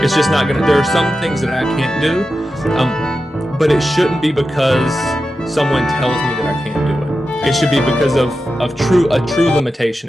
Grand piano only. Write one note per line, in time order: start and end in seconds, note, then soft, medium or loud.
0.25 0.40 G1 soft
0.25 0.40 G2 soft
0.25 0.40 D3 soft
0.25 0.40 G3 soft
0.25 0.40 B3 soft
0.25 0.40 G4 soft
0.47 0.51 C#2 soft
0.52 0.56 D2 medium
0.52 0.59 D#2 medium
0.58 0.74 E2 medium
0.58 0.73 E3 medium
0.58 0.73 G3 medium
0.58 0.73 B3 medium
0.58 0.73 G4 medium
0.92 1.08 B1 soft
0.92 1.08 B2 soft
0.92 1.07 E3 soft
0.92 1.08 G3 soft
0.92 1.07 B3 soft
0.92 1.08 G4 soft
1.27 1.42 E2 soft
1.27 1.42 E3 soft
1.27 1.42 G3 soft
1.27 1.42 B3 soft
1.27 1.42 G4 soft
1.61 1.76 A1 medium
1.61 1.76 A2 medium
1.61 1.76 E3 medium
1.61 1.76 A3 medium
1.61 1.76 C#4 medium
1.61 1.76 A4 medium
1.96 2.10 E1 soft
1.96 2.11 E2 soft
1.96 2.10 E3 soft
1.96 2.10 A3 soft
1.96 2.11 C#4 soft
1.96 2.11 A4 soft
2.30 2.45 A1 soft
2.30 2.45 A2 soft
2.30 2.45 E3 soft
2.30 2.45 A3 soft
2.30 2.45 C#4 soft
2.30 2.45 A4 soft
2.52 2.57 F#1 soft
2.57 2.61 G1 soft
2.57 2.65 G#1 medium
2.65 2.79 A1 medium
2.65 2.79 A2 medium
2.65 2.79 E3 medium
2.65 2.79 A3 soft
2.65 2.79 B3 medium
2.65 2.80 A4 medium
2.99 3.14 E1 soft
2.99 3.14 E2 soft
2.99 3.14 E3 soft
2.99 3.14 A3 soft
2.99 3.14 B3 soft
2.99 3.14 A4 soft
3.34 3.48 A1 soft
3.34 3.48 A2 soft
3.34 3.48 E3 soft
3.34 3.48 A3 soft
3.34 3.48 B3 soft
3.34 3.48 A4 soft
3.67 3.82 D2 medium
3.67 3.82 D3 medium
3.67 3.82 E3 medium
3.67 3.82 A3 medium
3.67 3.82 D4 medium
3.67 3.82 F#4 medium
4.02 4.16 A1 soft
4.02 4.16 A2 soft
4.02 4.16 E3 soft
4.02 4.16 A3 soft
4.02 4.16 D4 soft
4.02 4.17 F#4 soft
4.36 4.50 D2 soft
4.36 4.50 D3 soft
4.36 4.50 E3 soft
4.36 4.50 A3 soft
4.36 4.50 D4 soft
4.36 4.50 F#4 soft
4.69 4.84 A1 medium
4.69 4.84 A2 medium
4.69 4.84 E3 medium
4.69 4.84 A3 medium
4.69 4.84 C#4 medium
4.69 4.84 A4 medium
5.03 5.18 E1 soft
5.03 5.18 E2 soft
5.03 5.17 E3 soft
5.03 5.18 A3 soft
5.03 5.18 C#4 soft
5.03 5.18 A4 soft
5.38 5.53 A1 soft
5.38 5.52 A2 soft
5.38 5.52 E3 soft
5.38 5.53 A3 soft
5.38 5.53 C#4 soft
5.38 5.53 A4 soft
5.72 5.86 D2 medium
5.72 5.86 D3 medium
5.72 5.86 E3 medium
5.72 5.86 A3 medium
5.72 5.86 D4 medium
5.72 5.87 F#4 medium
6.07 6.21 A1 soft
6.07 6.21 A2 soft
6.07 6.21 E3 soft
6.07 6.21 A3 soft
6.07 6.21 D4 soft
6.07 6.21 F#4 soft
6.41 6.56 D2 soft
6.41 6.56 D3 soft
6.41 6.56 E3 soft
6.41 6.56 A3 soft
6.41 6.56 D4 soft
6.41 6.56 F#4 soft
6.75 6.90 D2 medium
6.75 6.90 D3 medium
6.75 6.89 F3 medium
6.75 6.90 A3 medium
6.75 6.90 D4 medium
6.75 6.90 A4 medium
7.09 7.23 A1 soft
7.09 7.24 A2 soft
7.09 7.23 F3 soft
7.09 7.24 A3 soft
7.09 7.24 D4 soft
7.09 7.24 A4 soft
7.43 7.58 D2 soft
7.43 7.58 D3 soft
7.43 7.57 F3 soft
7.43 7.58 A3 soft
7.43 7.58 D4 soft
7.43 7.58 A4 soft
7.76 7.91 A#1 medium
7.76 7.91 A#2 medium
7.76 7.91 D3 medium
7.76 7.91 A#3 medium
7.76 7.91 C4 medium
7.76 7.91 F4 medium
8.11 8.26 F1 soft
8.11 8.26 F2 soft
8.11 8.26 D3 soft
8.11 8.26 A#3 soft
8.11 8.26 C4 soft
8.11 8.26 F4 soft
8.46 8.60 A#1 medium
8.46 8.60 A#2 medium
8.46 8.60 D3 soft
8.46 8.60 A#3 soft
8.46 8.60 C4 soft
8.46 8.60 F4 soft
8.79 8.94 A#1 medium
8.79 8.94 A#2 medium
8.79 8.93 D3 medium
8.79 8.94 A3 medium
8.79 8.94 A#3 medium
8.79 8.94 G4 medium
9.13 9.28 A#1 soft
9.13 9.27 A#2 soft
9.13 9.27 D3 soft
9.13 9.27 A3 soft
9.13 9.28 A#3 soft
9.13 9.28 G4 soft
9.46 9.60 A#1 medium
9.46 9.60 A#2 medium
9.46 9.60 D3 soft
9.46 9.60 A3 soft
9.46 9.60 A#3 soft
9.46 9.60 G4 medium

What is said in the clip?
It's just not going to. There are some things that I can't do, um, but it shouldn't be because someone tells me that I can't do it. it should be because of of true a true limitation.